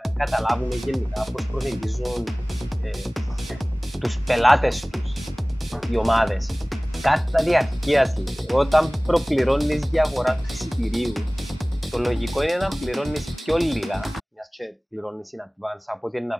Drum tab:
HH |x-oxx-oxx-oxx-ox|x-oxx-oxx-oxx-ox|x-oxx-oxx-oxx-ox|xxoxxxoxx-oxxxox|
TB |----------------|----------------|----------------|----------------|
CP |----------------|----------------|----------------|----------------|
SD |----o-------o---|----o-------o---|----o-------o---|----o-------o---|
CG |----------------|----------------|----------------|----------------|
BD |o---o---o---o---|o---o-o-o---o---|o---o---o---o---|o---o-o-o-o-o---|

HH |x-oxx-oxx-oxx-ox|x-oxx-oxx-oxx-ox|x-oxx-oxx-oxx-ox|x-oxxxoxxxoxx-ox|
TB |xxxxxxxxxxxxxxxx|xxxxxxxxxxxxxxxx|xxxxxxxxxxxxxxxx|xxxxxxxxxxxxxxxx|
CP |----------------|----------------|----------------|--------------xx|
SD |----o-------o---|----o-------o---|----o-------o---|----o----o--o---|
CG |--o----------o--|----------------|--o----------o--|--o-------o---o-|
BD |o---o---o---o---|o---o-o-o---o---|o---o---o---o---|----------------|